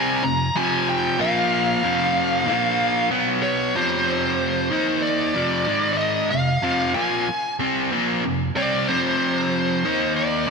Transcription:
Already playing: overdriven electric guitar C3 G3 C4, lead electric guitar G#5
0.23 overdriven electric guitar F2 C3, lead electric guitar A#5
0.56 overdriven electric guitar F2 C3 F3, lead electric guitar G#5
0.89 lead electric guitar G5
1.19 overdriven electric guitar A#2 F3 A#3, lead electric guitar F5
1.83 overdriven electric guitar F2 C3 F3
2.47 overdriven electric guitar A#2 F3 A#3
3.11 overdriven electric guitar B2 F#3 B3
3.43 lead electric guitar C#5
3.75 overdriven electric guitar F2 C3 F3, lead electric guitar C5
4.71 overdriven electric guitar D#3 A#3 D#4
5.02 lead electric guitar D5
5.35 overdriven electric guitar F2 C3 F3
5.67 overdriven electric guitar G#2 D#3 G#3
5.93 lead electric guitar D5
5.97 lead electric guitar D#5
6.30 overdriven electric guitar F2 C3, lead electric guitar F5
6.63 overdriven electric guitar F2 C3 F3
6.95 overdriven electric guitar A#2 F3 A#3, lead electric guitar G#5
7.28 muted overdriven electric guitar stroke
7.60 overdriven electric guitar C3 G3 C4
7.92 overdriven electric guitar A#2 F3 A#3
8.24 overdriven electric guitar F2 C3
8.56 overdriven electric guitar C3 G3 C4, lead electric guitar D5
8.88 overdriven electric guitar F2 C3 F3, lead electric guitar C5
9.85 overdriven electric guitar D#3 A#3 D#4
10.17 lead electric guitar D5

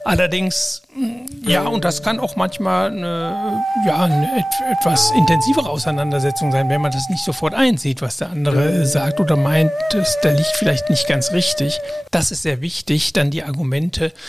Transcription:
Already playing: koto D3, shakuhachi D5
1.46 koto D3, shakuhachi D5
3.23 shakuhachi G5
4.09 shakuhachi G5
4.95 koto A2, shakuhachi G#5
5.08 shakuhachi A5
5.82 shakuhachi G5
8.51 koto D3, shakuhachi D5
9.76 shakuhachi D#5
10.09 shakuhachi D5
10.46 shakuhachi D#5
10.79 shakuhachi D5

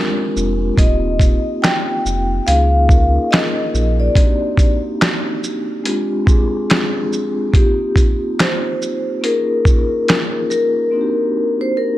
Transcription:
Already playing: vibraphone G#3 C4 D4 F4 G4 A#4
0.36 sub bass F1, shaker
0.76 sub bass D#1, vibraphone A#3 C4 D#4 F4 G4 D#5, kick, closed hi-hat
1.20 kick, closed hi-hat, shaker
1.62 vibraphone G5, finger snap, snare, closed hi-hat
2.05 sub bass F1, shaker
2.45 sub bass C#2, vibraphone A#3 C#4 D#4 F4 G#4 F5, closed hi-hat
2.87 vibraphone A#3 C#4 D#4 F4 A#4, kick, shaker
3.31 vibraphone D#5, finger snap, snare, closed hi-hat
3.74 sub bass A#1, shaker
4.00 vibraphone D5
4.14 vibraphone A#3 C4 D4 D#4 F#4, kick, closed hi-hat
4.24 vibraphone G4
4.57 kick, closed hi-hat, shaker
5.01 finger snap, snare, closed hi-hat
5.44 shaker
5.83 vibraphone G#3 C4 D4 F4 G4, closed hi-hat
6.25 vibraphone G#3 C4 D4 F4 G#4, kick, shaker
6.70 finger snap, snare, closed hi-hat
7.13 shaker
7.52 vibraphone A#3 C4 D#4 F4 G4, kick, closed hi-hat
7.96 kick, closed hi-hat, shaker
8.39 vibraphone C5, finger snap, snare, closed hi-hat
8.82 shaker
9.22 vibraphone A#3 C#4 D#4 F4 G#4 A#4, closed hi-hat
9.64 vibraphone A#3 C#4 D#4 F4 A#4, kick, shaker
10.08 finger snap, snare, closed hi-hat
10.50 vibraphone A#4, shaker
10.91 vibraphone A#3 C4 D4 D#4 F#4
11.01 vibraphone G4
11.61 vibraphone C5
11.77 vibraphone A#4

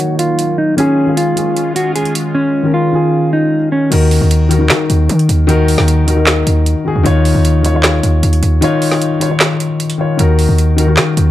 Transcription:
Already playing: grand piano D#3 D#4 F#4 A#4 C#5, analog synth pad D#3 F#3 A#3 D#4, clean electric guitar F#4
0.19 clean electric guitar F4, closed hi-hat
0.39 closed hi-hat
0.58 clean electric guitar D#4
0.77 grand piano D#3 C#4 F4 G#4, analog synth pad G#3 C#4 F4, clean electric guitar C#4, closed hi-hat
1.06 grand piano D#3 C#4 F4 G#4
1.17 clean electric guitar F4, closed hi-hat
1.36 grand piano D#3 C#4 F4 G#4, closed hi-hat
1.57 closed hi-hat
1.76 clean electric guitar F#4, closed hi-hat
1.96 clean electric guitar G#4, closed hi-hat
2.05 closed hi-hat
2.15 closed hi-hat
2.35 clean electric guitar C#4
2.63 grand piano D#3 C#4 F4 A#4
2.74 clean electric guitar F4
2.92 grand piano D#3 C#4 F4 G#4
3.33 clean electric guitar D#4
3.72 clean electric guitar C#4
3.90 808-style bass D#2, grand piano D#3 D#4 F#4 A#4, closed hi-hat, crash
4.11 open hi-hat
4.21 808-style bass D#2
4.31 closed hi-hat
4.49 grand piano D#3 D#4 F#4 A#4, closed hi-hat
4.59 grand piano D#3 D#4 F#4 A#4
4.70 808-style bass D#3, snare, clap, closed hi-hat
4.90 808-style bass D#2, closed hi-hat
5.09 808-style bass D#3, closed hi-hat
5.19 closed hi-hat
5.29 808-style bass D#2, closed hi-hat
5.47 grand piano D#3 D#4 F#4 A#4, closed hi-hat
5.68 open hi-hat
5.78 808-style bass D#2, snare
5.88 closed hi-hat
6.06 grand piano D#3 D#4 F#4 A#4, closed hi-hat
6.15 grand piano D#3 D#4 F#4 A#4
6.27 snare, clap, closed hi-hat
6.47 808-style bass D#2, closed hi-hat
6.66 closed hi-hat
6.85 grand piano D#3 D#4 F#4 G#4
6.96 808-style bass D#2
7.03 808-style bass D#2, grand piano D#3 D#4 F4 C#5, closed hi-hat
7.25 open hi-hat
7.35 808-style bass D#2
7.45 closed hi-hat
7.63 grand piano D#3 D#4 F4 C#5, closed hi-hat
7.73 grand piano D#3 D#4 F4 C#5
7.83 snare, clap, closed hi-hat
8.03 808-style bass D#2, closed hi-hat
8.23 808-style bass D#2, closed hi-hat
8.33 closed hi-hat
8.43 808-style bass D#2, closed hi-hat
8.61 grand piano D#3 D#4 F4 C#5, closed hi-hat
8.82 open hi-hat
8.92 snare
9.02 closed hi-hat
9.19 grand piano D#3 D#4 F4 C#5, closed hi-hat
9.28 grand piano D#3 D#4 F4 C#5
9.40 snare, clap, closed hi-hat
9.60 closed hi-hat
9.80 closed hi-hat
9.90 closed hi-hat
9.98 grand piano D#3 D#4 F4 C#5
10.17 808-style bass D#2, grand piano D#3 D#4 F#4 A#4, closed hi-hat
10.39 open hi-hat
10.49 808-style bass D#2
10.58 closed hi-hat
10.76 grand piano D#3 D#4 F#4 A#4, closed hi-hat
10.86 grand piano D#3 D#4 F#4 A#4
10.97 808-style bass D#3, snare, clap, closed hi-hat
11.17 808-style bass D#2, closed hi-hat

